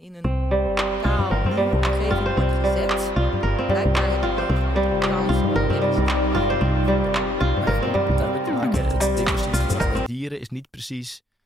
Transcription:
0.24 C2 C4
0.51 G3, tabla tin
0.66 G1, tabla na
0.78 clap
1.04 C2 F4
1.19 tabla tin, tabla ge
1.30 G1 A#4, tabla na
1.45 C4, tabla ge
1.57 G3, tabla tin
1.73 C2, tabla na
1.84 clap
2.00 tabla tin
2.11 G1 F4, tabla na, tabla tin, tabla ge
2.26 C5
2.37 C2 C4
2.64 G3, tabla tin
2.79 G1
2.90 clap
3.16 C2 F4
3.33 tabla tin, tabla ge
3.43 G1 A#4
3.59 C4
3.69 G3, tabla na, tabla ge
3.84 C2, tabla tin
3.96 clap
4.11 tabla tin
4.23 G1 F4, tabla na
4.38 C5
4.49 C2 C3 C4
4.61 G3
4.76 G3, tabla tin
4.83 D#4
4.91 G1, tabla na
5.03 clap
5.29 C2 F4
5.40 D5, tabla ge
5.44 tabla tin
5.54 G1 A#4, tabla na
5.70 C4, tabla ge
5.82 G3, tabla tin
5.98 C2, tabla na
6.09 clap
6.24 tabla tin
6.35 G1 F4, tabla na, tabla tin, tabla ge
6.50 C5
6.61 C2 C4
6.88 G3, tabla tin
7.03 G1
7.15 clap
7.40 C2 F4
7.57 tabla tin, tabla ge
7.67 G1 A#4
7.82 C4
7.94 G3, tabla na, tabla ge
8.09 C2, tabla tin
8.47 high tom
8.63 mid tom
8.74 C2 C4, kick, shaker
8.90 shaker
9.00 G3, tabla tin, low woodblock, shaker
9.16 G1, shaker
9.27 kick, clap, shaker
9.43 shaker
9.53 C2 F4, shaker
9.70 tabla tin, tabla ge, shaker
9.80 G1 A#4, kick, tabla na, low woodblock, shaker
9.95 C4, tabla na, tabla ge, shaker

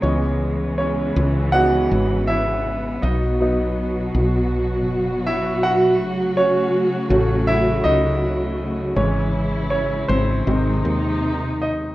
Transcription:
Already playing: G#3
0.02 C#2 C#3 E3 B3 C#4 C#5 D#5
0.78 C#4 C#5
1.16 C#2
1.52 E3 B3 D#4 F#4 F#5
1.91 G#1
2.27 E4 E5
3.02 B1 B2 F#3 D#4 F#4 D#5
3.40 F#3 B3 D#4
4.15 B1
4.88 F#1
5.27 E4 E5
5.63 F#4 F#5
5.99 A1 C#3 A3
6.37 C#4 C#5
7.10 A1 F#3 A3 C#4
7.47 E4 E5
7.84 C#2 D#4 D#5
8.96 G#1 E3 G#3 C#4 E4 C#5
9.70 C#4 C#5
10.08 G#1 C4 C5
10.47 G#1 C3 D#3 G#3 C4 D#4
10.85 D#2
11.62 D#4 D#5

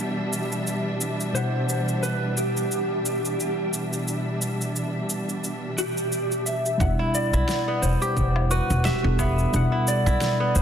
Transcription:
Already playing: B2 E3 G3 B3 D4 E4 F#4 E5 F#5
0.33 shaker
0.52 shaker
0.67 shaker
1.01 shaker
1.20 shaker
1.33 B2 G3 D4 E4 C5 F#5, shaker
1.69 shaker
1.88 shaker
2.03 B4, shaker
2.37 G4, shaker
2.57 shaker
2.72 shaker
3.06 shaker
3.25 shaker
3.40 shaker
3.74 shaker
3.93 shaker
4.08 shaker
4.42 shaker
4.61 shaker
4.76 shaker
5.10 shaker
5.29 shaker
5.44 shaker
5.78 G4, shaker
5.97 shaker
6.12 shaker
6.32 shaker
6.46 E5, shaker
6.66 shaker
6.78 E1 B2 G3 D4 E4 F#5, kick, shaker
6.99 E4
7.15 D5, shaker
7.33 B1 E4, shaker
7.49 snare, shaker
7.68 B3
7.82 E1 C5, shaker
8.02 G4, shaker
8.17 E1, kick, shaker
8.36 low woodblock
8.51 F#4 B4, shaker
8.70 E1, shaker
8.85 G4 E5, snare, shaker
9.03 E1 G3 B3 D4 E4 A4
9.19 B3 E5, kick, low woodblock, shaker
9.39 shaker
9.52 E1 B2 G3 D4 E4, shaker
9.56 F#5
9.72 E4
9.88 D5, shaker
10.06 B1 E4, shaker
10.21 snare, shaker
10.40 B3
10.56 E1 C5, shaker

